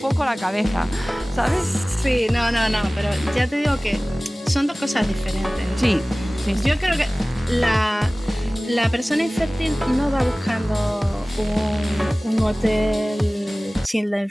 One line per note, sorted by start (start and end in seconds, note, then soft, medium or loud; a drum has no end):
0.00 2.25 A3 medium
0.00 2.25 E4 medium
0.00 2.25 B4 medium
0.10 6.62 F#4 medium
0.10 kick loud
0.10 open hi-hat medium
0.10 tambourine soft
0.27 open hi-hat soft
0.27 tambourine soft
0.37 snare soft
0.37 open hi-hat medium
0.37 tambourine loud
0.54 open hi-hat soft
0.54 tambourine soft
0.64 1.18 F#1 loud
0.64 snare loud
0.64 open hi-hat medium
0.64 tambourine medium
0.81 open hi-hat soft
0.81 tambourine soft
0.92 open hi-hat medium
0.92 tambourine loud
1.08 1.17 E4 medium
1.08 1.17 G#4 medium
1.08 1.17 A4 medium
1.08 1.17 B4 loud
1.08 cross-stick soft
1.08 open hi-hat medium
1.08 tambourine soft
1.20 1.61 F#1 loud
1.20 open hi-hat medium
1.20 tambourine medium
1.35 open hi-hat soft
1.47 1.59 E4 loud
1.47 1.59 G#4 medium
1.47 1.59 A4 medium
1.47 1.59 B4 loud
1.47 kick loud
1.47 open hi-hat medium
1.47 tambourine medium
1.63 1.88 F#2 loud
1.63 open hi-hat medium
1.63 tambourine soft
1.74 snare loud
1.74 open hi-hat medium
1.74 tambourine medium
1.89 2.15 A1 loud
1.89 open hi-hat soft
2.02 open hi-hat medium
2.02 tambourine loud
2.17 open hi-hat soft
2.17 tambourine soft
2.28 2.82 E1 loud
2.28 6.61 G#3 medium
2.28 6.61 D4 medium
2.28 6.61 C#5 medium
2.28 kick loud
2.28 open hi-hat medium
2.28 tambourine medium
2.44 open hi-hat soft
2.44 tambourine soft
2.56 open hi-hat medium
2.56 tambourine loud
2.72 open hi-hat medium
2.72 tambourine soft
2.83 2.97 D2 loud
2.83 snare loud
2.83 tambourine medium
2.99 3.36 D2 medium
2.99 snare soft
2.99 open hi-hat soft
2.99 tambourine soft
3.11 open hi-hat medium
3.11 tambourine loud
3.26 3.35 D4 medium
3.26 3.35 F#4 medium
3.26 3.35 G#4 medium
3.26 3.35 C#5 loud
3.26 open hi-hat medium
3.26 tambourine soft
3.38 kick loud
3.38 open hi-hat medium
3.38 tambourine medium
3.54 open hi-hat soft
3.65 4.18 E1 loud
3.65 kick loud
3.65 cross-stick soft
3.65 open hi-hat medium
3.65 tambourine loud
3.82 open hi-hat soft
3.82 tambourine soft
3.93 snare loud
3.93 open hi-hat medium
3.93 tambourine medium
4.08 open hi-hat soft
4.20 open hi-hat medium
4.20 tambourine loud
4.34 open hi-hat soft
4.34 tambourine soft
4.47 kick loud
4.47 open hi-hat medium
4.47 tambourine medium
4.61 open hi-hat soft
4.61 tambourine soft
4.74 snare soft
4.74 open hi-hat medium
4.74 tambourine loud
4.90 open hi-hat soft
4.90 tambourine soft
5.01 5.54 E1 loud
5.01 snare loud
5.01 open hi-hat medium
5.01 tambourine medium
5.17 open hi-hat soft
5.17 tambourine soft
5.25 open hi-hat soft
5.25 tambourine loud
5.28 open hi-hat medium
5.34 open hi-hat soft
5.44 5.53 D4 medium
5.44 5.53 F#4 medium
5.44 5.53 G#4 medium
5.44 5.53 C#5 loud
5.44 cross-stick soft
5.44 open hi-hat soft
5.44 tambourine soft
5.55 5.97 B1 loud
5.55 open hi-hat medium
5.55 tambourine medium
5.72 open hi-hat soft
5.83 5.95 D4 loud
5.83 5.95 F#4 medium
5.83 5.95 G#4 medium
5.83 5.95 C#5 loud
5.83 kick loud
5.83 open hi-hat medium
5.83 tambourine medium
5.99 6.51 B1 loud
5.99 open hi-hat soft
5.99 tambourine soft
6.11 snare loud
6.11 open hi-hat medium
6.11 tambourine medium
6.27 open hi-hat soft
6.38 cross-stick soft
6.38 open hi-hat medium
6.38 tambourine loud
6.53 6.63 G#1 loud
6.53 open hi-hat medium
6.53 tambourine soft
6.65 7.18 F#1 loud
6.65 10.98 A3 medium
6.65 10.98 E4 medium
6.65 10.98 G#4 medium
6.65 10.98 B4 medium
6.65 kick loud
6.65 open hi-hat medium
6.65 tambourine medium
6.80 open hi-hat soft
6.80 tambourine soft
6.92 open hi-hat medium
6.92 tambourine loud
7.08 open hi-hat soft
7.08 tambourine soft
7.20 7.33 E1 loud
7.20 snare loud
7.20 open hi-hat medium
7.20 tambourine medium
7.35 7.72 E1 loud
7.35 snare soft
7.35 open hi-hat soft
7.35 tambourine soft
7.47 open hi-hat medium
7.47 tambourine loud
7.62 7.71 E4 medium
7.62 7.71 G#4 medium
7.62 7.71 A4 medium
7.62 7.71 B4 loud
7.62 open hi-hat medium
7.62 tambourine soft
7.74 kick loud
7.74 open hi-hat medium
7.74 tambourine medium
8.02 8.54 F#1 loud
8.02 kick loud
8.02 cross-stick soft
8.02 open hi-hat medium
8.02 tambourine medium
8.17 open hi-hat soft
8.17 tambourine soft
8.28 snare loud
8.28 open hi-hat medium
8.28 tambourine medium
8.45 open hi-hat soft
8.56 tambourine loud
8.64 open hi-hat medium
8.72 open hi-hat soft
8.72 tambourine soft
8.83 kick loud
8.83 open hi-hat medium
8.83 tambourine medium
8.99 open hi-hat soft
8.99 tambourine soft
9.11 snare soft
9.11 open hi-hat medium
9.11 tambourine medium
9.26 open hi-hat medium
9.26 tambourine soft
9.37 9.75 F#1 loud
9.37 snare loud
9.37 open hi-hat medium
9.37 tambourine soft
9.53 open hi-hat soft
9.53 tambourine soft
9.65 open hi-hat medium
9.65 tambourine loud
9.75 9.91 F1 loud
9.81 9.90 E4 medium
9.81 9.90 G#4 medium
9.81 9.90 A4 medium
9.81 9.90 B4 loud
9.81 cross-stick soft
9.81 open hi-hat medium
9.81 tambourine soft
9.93 10.33 F#1 medium
9.93 open hi-hat medium
9.93 tambourine medium
10.08 open hi-hat soft
10.20 10.32 E4 loud
10.20 10.32 G#4 medium
10.20 10.32 A4 loud
10.20 10.32 B4 loud
10.20 kick loud
10.20 open hi-hat medium
10.20 tambourine medium
10.36 10.61 F#2 loud
10.36 open hi-hat soft
10.36 tambourine soft
10.47 snare loud
10.47 open hi-hat medium
10.47 tambourine soft
10.63 10.88 A1 loud
10.63 open hi-hat soft
10.74 cross-stick soft
10.74 open hi-hat medium
10.74 tambourine medium
10.90 open hi-hat medium
10.90 tambourine soft
11.01 11.54 E1 loud
11.01 13.85 G#3 medium
11.01 13.85 D4 medium
11.01 13.18 F#4 medium
11.01 13.85 C#5 medium
11.01 kick loud
11.01 open hi-hat medium
11.01 tambourine soft
11.17 open hi-hat soft
11.17 tambourine soft
11.29 open hi-hat loud
11.29 tambourine medium
11.45 open hi-hat soft
11.45 tambourine soft
11.56 11.70 D2 loud
11.56 snare loud
11.56 open hi-hat medium
11.56 tambourine medium
11.72 12.09 D2 loud
11.72 snare soft
11.72 open hi-hat soft
11.72 tambourine soft
11.83 open hi-hat medium
11.83 tambourine medium
12.00 12.08 D4 medium
12.00 12.08 F#4 medium
12.00 12.08 G#4 medium
12.00 12.08 C#5 loud
12.00 open hi-hat medium
12.00 tambourine soft
12.11 kick loud
12.11 open hi-hat medium
12.11 tambourine medium
12.27 open hi-hat soft
12.32 open hi-hat medium
12.38 12.91 E1 loud
12.38 kick loud
12.38 cross-stick soft
12.38 tambourine medium
12.54 open hi-hat medium
12.54 tambourine soft
12.65 snare loud
12.65 open hi-hat medium
12.65 tambourine medium
12.81 open hi-hat soft
12.92 open hi-hat medium
12.92 tambourine medium
13.09 tambourine soft
13.20 13.85 G#4 medium
13.20 kick loud
13.20 open hi-hat medium
13.20 tambourine medium
13.36 open hi-hat soft
13.36 tambourine soft
13.47 snare soft
13.47 open hi-hat loud
13.47 tambourine medium
13.63 open hi-hat medium
13.63 tambourine soft
13.75 13.85 E1 loud
13.75 snare loud
13.75 open hi-hat medium
13.75 tambourine medium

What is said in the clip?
poco la cabeza, ¿sabes? Sí, no, no, no, pero ya te digo que son dos cosas diferentes. sí, yo creo que la, persona infértil no va buscando un, un, hotel children